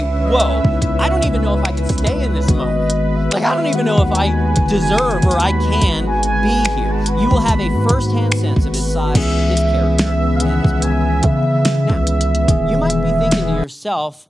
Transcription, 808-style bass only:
Already playing: C#2
0.64 C#2
1.24 C#2
1.90 C#2
2.48 G#1
3.98 D#2
4.57 F#1
5.23 D#2
5.82 G#1
7.31 G#1
7.73 G#2
7.90 G#2
8.56 G#1
9.15 C#2
10.64 C#2
11.24 C#3
11.90 C#2
12.48 E1

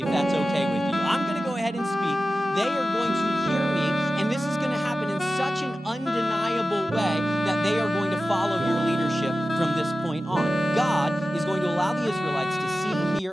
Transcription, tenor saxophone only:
0.06 C#4
0.92 E4
1.78 G4
2.63 E4
3.48 D4
4.34 D4
5.20 F#4
6.06 E4
6.91 D4
8.20 E4
9.49 E4
10.36 D4
11.21 D4
12.08 F#4
12.93 D4

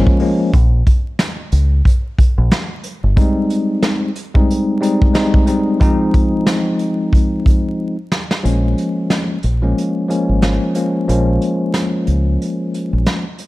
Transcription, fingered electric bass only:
0.54 A#1
1.52 C#2
2.38 A#1
3.04 G1
8.45 A#1
9.44 A#1
10.29 G#1
11.09 A#1
12.08 C#2
12.93 A#1

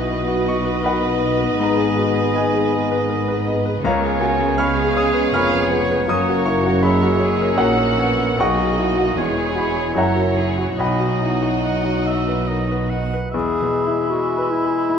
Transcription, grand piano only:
Already playing: B1 E4 F#4 F#5 B5 D#6
0.08 D#5
0.28 F#4
0.46 D#5 C#6
0.65 B4
0.83 A#4 D#5 F#5 B5
1.03 B4
1.23 D#5
1.40 B4
1.60 G#2 A#5
1.77 G#4
1.97 F#4
2.14 G#4
2.34 B4 D#5 G#5
2.53 G#4
2.72 D#5
2.91 B4
3.09 A#4
3.28 B4
3.47 D#5
3.65 B4
3.84 C#2 C#5 F5 A#5
4.03 G#4
4.21 F#4 G#5
4.41 G#4
4.58 C#5 B5 C#6 F6
4.78 G#4
4.95 C#5 D#6
5.14 B4
5.33 A#4 B5 C#6 F6
5.52 B4
5.71 C#5
5.91 B4
6.08 F#2 D#6
6.29 F#4
6.45 E4 C#6
6.66 F#4
6.83 C#5 B5
7.03 F#4
7.20 C#5
7.41 A#4
7.57 G#4 A#4 C#5 F#5
7.78 A#4
7.99 C#5
8.19 A#4
8.38 B1 F#5 C#6
8.58 F#4
8.79 E4
8.99 F#4
9.17 E2
9.37 G#4
9.55 F#4 B5
9.76 G#4
9.95 F#2 E5 F#5 A#5
10.16 F#4
10.38 E4
10.58 F#4
10.79 B1 D#5 F#5 B5
11.00 F#4
11.22 E4
11.42 F#4
11.63 D#5
11.84 F#4
12.06 D#5
12.28 B4
12.49 A#4
12.71 B4
12.93 D#5
13.13 B4
13.34 E2
13.62 B2
13.87 E4
14.13 G#4
14.38 B4
14.65 G#4
14.89 E4

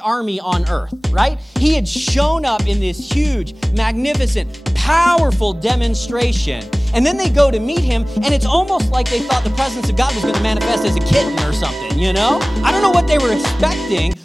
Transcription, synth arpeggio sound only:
0.52 G3
0.92 C4
1.18 G3
1.56 C4
1.96 C4
2.21 G3
2.59 G3
2.99 C4
3.25 G3
3.63 C4
4.03 C4
4.28 G3
4.66 G3
5.06 C4
5.32 G3
5.70 C4
6.09 C4
6.35 G3
6.73 G3
7.13 C4
7.39 G3
7.76 C4
8.16 A3
8.42 A3
8.54 F4
8.80 A3
9.20 D4
9.46 A3
9.83 D4
10.23 D4
10.49 A3
10.87 A3
11.27 D4
11.52 A3
11.90 D4
12.30 D4
12.56 A3
12.94 G3
13.34 D4
13.59 G3
13.97 D4

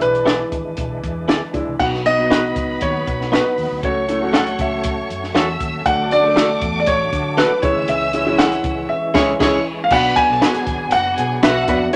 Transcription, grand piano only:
0.02 B4
1.79 F#5
2.06 D#5
2.82 C#5
3.34 B4
3.85 C#5
4.36 F#5
4.61 E5
5.86 F#5
6.12 D5
6.80 D5
6.87 C#5
7.38 B4
7.62 C#5
7.88 E5
8.38 F#5
8.89 E5
9.84 F5
9.92 F#5
10.16 G#5
10.92 F#5
11.43 E5

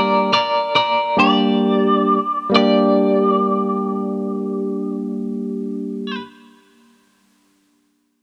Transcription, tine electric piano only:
Already playing: G3 A#3 D4 G4
1.17 G3 A#3 D4 G4
2.49 G3 A#3
2.54 D4 G4

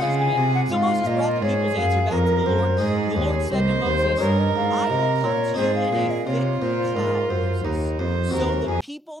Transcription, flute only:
0.02 F5
0.19 G#5
0.55 F#5
0.71 F5
1.07 D#5
1.42 C#5
1.77 F5
2.12 A#4
2.46 C5
3.17 C#5
3.52 D#5
3.87 C5
4.22 C#5
4.39 D#5
4.56 F5
4.90 D#5
5.24 C#5
5.57 C5
5.75 F5
6.10 D#5
6.27 C#5
6.62 C5
6.95 A#4
7.30 C5
8.68 G#5

